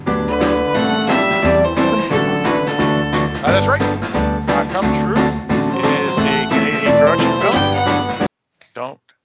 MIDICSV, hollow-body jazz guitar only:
0, 0, Header, 1, 2, 480
1, 0, Start_track
1, 0, Key_signature, 1, "major"
1, 0, Tempo, 339175
1, 1056, Time_signature, 4, 2, 24, 8
1, 11698, End_track
2, 0, Start_track
2, 0, Title_t, "Hollow-body jazz guitar"
2, 0, Program_c, 0, 26
2, 87, Note_on_c, 0, 50, 51
2, 92, Note_on_c, 0, 54, 58
2, 98, Note_on_c, 0, 59, 63
2, 99, Note_on_c, 0, 62, 59
2, 101, Note_on_c, 0, 67, 61
2, 397, Note_off_c, 0, 50, 0
2, 400, Note_off_c, 0, 54, 0
2, 402, Note_off_c, 0, 59, 0
2, 403, Note_off_c, 0, 62, 0
2, 404, Note_off_c, 0, 67, 0
2, 566, Note_on_c, 0, 50, 64
2, 574, Note_on_c, 0, 54, 72
2, 580, Note_on_c, 0, 59, 80
2, 580, Note_on_c, 0, 62, 66
2, 583, Note_on_c, 0, 67, 75
2, 733, Note_off_c, 0, 50, 0
2, 737, Note_off_c, 0, 54, 0
2, 740, Note_off_c, 0, 59, 0
2, 740, Note_off_c, 0, 62, 0
2, 741, Note_off_c, 0, 67, 0
2, 1049, Note_on_c, 0, 52, 55
2, 1055, Note_on_c, 0, 55, 53
2, 1059, Note_on_c, 0, 60, 55
2, 1063, Note_on_c, 0, 64, 61
2, 1068, Note_on_c, 0, 69, 58
2, 1359, Note_off_c, 0, 52, 0
2, 1362, Note_off_c, 0, 55, 0
2, 1363, Note_off_c, 0, 60, 0
2, 1366, Note_off_c, 0, 64, 0
2, 1368, Note_off_c, 0, 69, 0
2, 1520, Note_on_c, 0, 52, 68
2, 1527, Note_on_c, 0, 55, 70
2, 1535, Note_on_c, 0, 60, 74
2, 1540, Note_on_c, 0, 64, 77
2, 1541, Note_on_c, 0, 69, 75
2, 1690, Note_off_c, 0, 52, 0
2, 1694, Note_off_c, 0, 55, 0
2, 1698, Note_off_c, 0, 60, 0
2, 1700, Note_off_c, 0, 64, 0
2, 1701, Note_off_c, 0, 69, 0
2, 2008, Note_on_c, 0, 52, 60
2, 2018, Note_on_c, 0, 55, 59
2, 2024, Note_on_c, 0, 60, 62
2, 2024, Note_on_c, 0, 64, 62
2, 2030, Note_on_c, 0, 69, 63
2, 2319, Note_off_c, 0, 52, 0
2, 2324, Note_off_c, 0, 55, 0
2, 2326, Note_off_c, 0, 60, 0
2, 2326, Note_off_c, 0, 64, 0
2, 2329, Note_off_c, 0, 69, 0
2, 2492, Note_on_c, 0, 52, 66
2, 2498, Note_on_c, 0, 60, 83
2, 2499, Note_on_c, 0, 55, 68
2, 2505, Note_on_c, 0, 64, 82
2, 2511, Note_on_c, 0, 69, 77
2, 2657, Note_off_c, 0, 52, 0
2, 2660, Note_off_c, 0, 55, 0
2, 2660, Note_off_c, 0, 60, 0
2, 2663, Note_off_c, 0, 64, 0
2, 2666, Note_off_c, 0, 69, 0
2, 2971, Note_on_c, 0, 50, 55
2, 2972, Note_on_c, 0, 52, 60
2, 2980, Note_on_c, 0, 57, 54
2, 2981, Note_on_c, 0, 62, 59
2, 2988, Note_on_c, 0, 66, 58
2, 3281, Note_off_c, 0, 50, 0
2, 3281, Note_off_c, 0, 52, 0
2, 3285, Note_off_c, 0, 57, 0
2, 3285, Note_off_c, 0, 62, 0
2, 3289, Note_off_c, 0, 66, 0
2, 3454, Note_on_c, 0, 50, 64
2, 3460, Note_on_c, 0, 52, 80
2, 3465, Note_on_c, 0, 57, 72
2, 3467, Note_on_c, 0, 62, 74
2, 3475, Note_on_c, 0, 66, 72
2, 3618, Note_off_c, 0, 50, 0
2, 3621, Note_off_c, 0, 52, 0
2, 3623, Note_off_c, 0, 57, 0
2, 3624, Note_off_c, 0, 62, 0
2, 3628, Note_off_c, 0, 66, 0
2, 3933, Note_on_c, 0, 50, 60
2, 3943, Note_on_c, 0, 52, 59
2, 3946, Note_on_c, 0, 57, 61
2, 3947, Note_on_c, 0, 62, 67
2, 3953, Note_on_c, 0, 66, 72
2, 4241, Note_off_c, 0, 50, 0
2, 4247, Note_off_c, 0, 52, 0
2, 4248, Note_off_c, 0, 57, 0
2, 4249, Note_off_c, 0, 62, 0
2, 4251, Note_off_c, 0, 66, 0
2, 4425, Note_on_c, 0, 50, 66
2, 4426, Note_on_c, 0, 52, 68
2, 4430, Note_on_c, 0, 57, 70
2, 4438, Note_on_c, 0, 62, 77
2, 4438, Note_on_c, 0, 66, 80
2, 4584, Note_off_c, 0, 50, 0
2, 4584, Note_off_c, 0, 52, 0
2, 4586, Note_off_c, 0, 57, 0
2, 4590, Note_off_c, 0, 62, 0
2, 4590, Note_off_c, 0, 66, 0
2, 4902, Note_on_c, 0, 55, 54
2, 4909, Note_on_c, 0, 59, 62
2, 4919, Note_on_c, 0, 62, 59
2, 4923, Note_on_c, 0, 69, 60
2, 5206, Note_off_c, 0, 55, 0
2, 5210, Note_off_c, 0, 59, 0
2, 5214, Note_off_c, 0, 62, 0
2, 5217, Note_off_c, 0, 69, 0
2, 5375, Note_on_c, 0, 55, 69
2, 5375, Note_on_c, 0, 59, 76
2, 5383, Note_on_c, 0, 62, 75
2, 5388, Note_on_c, 0, 69, 74
2, 5538, Note_off_c, 0, 55, 0
2, 5539, Note_off_c, 0, 59, 0
2, 5542, Note_off_c, 0, 62, 0
2, 5545, Note_off_c, 0, 69, 0
2, 5851, Note_on_c, 0, 55, 55
2, 5859, Note_on_c, 0, 59, 60
2, 5865, Note_on_c, 0, 62, 61
2, 5870, Note_on_c, 0, 69, 62
2, 6160, Note_off_c, 0, 55, 0
2, 6164, Note_off_c, 0, 59, 0
2, 6167, Note_off_c, 0, 62, 0
2, 6170, Note_off_c, 0, 69, 0
2, 6334, Note_on_c, 0, 55, 71
2, 6342, Note_on_c, 0, 59, 74
2, 6344, Note_on_c, 0, 62, 77
2, 6353, Note_on_c, 0, 69, 73
2, 6498, Note_off_c, 0, 55, 0
2, 6502, Note_off_c, 0, 59, 0
2, 6503, Note_off_c, 0, 62, 0
2, 6507, Note_off_c, 0, 69, 0
2, 6812, Note_on_c, 0, 50, 55
2, 6818, Note_on_c, 0, 57, 62
2, 6823, Note_on_c, 0, 60, 53
2, 6825, Note_on_c, 0, 66, 57
2, 6832, Note_on_c, 0, 69, 63
2, 7121, Note_off_c, 0, 50, 0
2, 7124, Note_off_c, 0, 57, 0
2, 7126, Note_off_c, 0, 60, 0
2, 7127, Note_off_c, 0, 66, 0
2, 7131, Note_off_c, 0, 69, 0
2, 7292, Note_on_c, 0, 50, 69
2, 7296, Note_on_c, 0, 57, 71
2, 7299, Note_on_c, 0, 60, 78
2, 7308, Note_on_c, 0, 66, 85
2, 7312, Note_on_c, 0, 69, 75
2, 7457, Note_off_c, 0, 50, 0
2, 7459, Note_off_c, 0, 57, 0
2, 7460, Note_off_c, 0, 60, 0
2, 7465, Note_off_c, 0, 66, 0
2, 7467, Note_off_c, 0, 69, 0
2, 7771, Note_on_c, 0, 50, 58
2, 7775, Note_on_c, 0, 57, 61
2, 7780, Note_on_c, 0, 60, 61
2, 7784, Note_on_c, 0, 69, 62
2, 7785, Note_on_c, 0, 66, 62
2, 8080, Note_off_c, 0, 50, 0
2, 8082, Note_off_c, 0, 57, 0
2, 8084, Note_off_c, 0, 60, 0
2, 8087, Note_off_c, 0, 66, 0
2, 8087, Note_off_c, 0, 69, 0
2, 8252, Note_on_c, 0, 50, 66
2, 8256, Note_on_c, 0, 57, 68
2, 8260, Note_on_c, 0, 60, 71
2, 8263, Note_on_c, 0, 66, 74
2, 8268, Note_on_c, 0, 69, 74
2, 8416, Note_off_c, 0, 50, 0
2, 8418, Note_off_c, 0, 57, 0
2, 8420, Note_off_c, 0, 60, 0
2, 8422, Note_off_c, 0, 66, 0
2, 8425, Note_off_c, 0, 69, 0
2, 8729, Note_on_c, 0, 52, 49
2, 8736, Note_on_c, 0, 57, 52
2, 8738, Note_on_c, 0, 60, 54
2, 8741, Note_on_c, 0, 64, 60
2, 8747, Note_on_c, 0, 69, 61
2, 9039, Note_off_c, 0, 52, 0
2, 9042, Note_off_c, 0, 57, 0
2, 9043, Note_off_c, 0, 60, 0
2, 9045, Note_off_c, 0, 64, 0
2, 9048, Note_off_c, 0, 69, 0
2, 9202, Note_on_c, 0, 52, 66
2, 9211, Note_on_c, 0, 57, 73
2, 9212, Note_on_c, 0, 60, 79
2, 9214, Note_on_c, 0, 64, 80
2, 9220, Note_on_c, 0, 69, 74
2, 9371, Note_off_c, 0, 52, 0
2, 9376, Note_off_c, 0, 57, 0
2, 9376, Note_off_c, 0, 60, 0
2, 9377, Note_off_c, 0, 64, 0
2, 9380, Note_off_c, 0, 69, 0
2, 9694, Note_on_c, 0, 52, 54
2, 9694, Note_on_c, 0, 57, 55
2, 9700, Note_on_c, 0, 60, 61
2, 9706, Note_on_c, 0, 64, 58
2, 9707, Note_on_c, 0, 69, 63
2, 10001, Note_off_c, 0, 52, 0
2, 10001, Note_off_c, 0, 57, 0
2, 10003, Note_off_c, 0, 60, 0
2, 10007, Note_off_c, 0, 64, 0
2, 10007, Note_off_c, 0, 69, 0
2, 10168, Note_on_c, 0, 52, 73
2, 10176, Note_on_c, 0, 57, 74
2, 10179, Note_on_c, 0, 60, 68
2, 10184, Note_on_c, 0, 69, 87
2, 10187, Note_on_c, 0, 64, 72
2, 10334, Note_off_c, 0, 52, 0
2, 10338, Note_off_c, 0, 57, 0
2, 10339, Note_off_c, 0, 60, 0
2, 10342, Note_off_c, 0, 69, 0
2, 10343, Note_off_c, 0, 64, 0
2, 10645, Note_on_c, 0, 50, 56
2, 10645, Note_on_c, 0, 54, 50
2, 10651, Note_on_c, 0, 59, 62
2, 10654, Note_on_c, 0, 62, 61
2, 10658, Note_on_c, 0, 67, 62
2, 10956, Note_off_c, 0, 50, 0
2, 10956, Note_off_c, 0, 54, 0
2, 10958, Note_off_c, 0, 59, 0
2, 10960, Note_off_c, 0, 62, 0
2, 10962, Note_off_c, 0, 67, 0
2, 11118, Note_on_c, 0, 50, 79
2, 11120, Note_on_c, 0, 54, 77
2, 11128, Note_on_c, 0, 59, 70
2, 11131, Note_on_c, 0, 67, 78
2, 11133, Note_on_c, 0, 62, 74
2, 11288, Note_off_c, 0, 50, 0
2, 11289, Note_off_c, 0, 54, 0
2, 11293, Note_off_c, 0, 59, 0
2, 11295, Note_off_c, 0, 67, 0
2, 11296, Note_off_c, 0, 62, 0
2, 11597, Note_on_c, 0, 50, 60
2, 11603, Note_on_c, 0, 54, 68
2, 11607, Note_on_c, 0, 59, 60
2, 11611, Note_on_c, 0, 62, 69
2, 11613, Note_on_c, 0, 67, 66
2, 11698, Note_off_c, 0, 50, 0
2, 11698, Note_off_c, 0, 54, 0
2, 11698, Note_off_c, 0, 59, 0
2, 11698, Note_off_c, 0, 62, 0
2, 11698, Note_off_c, 0, 67, 0
2, 11698, End_track
0, 0, End_of_file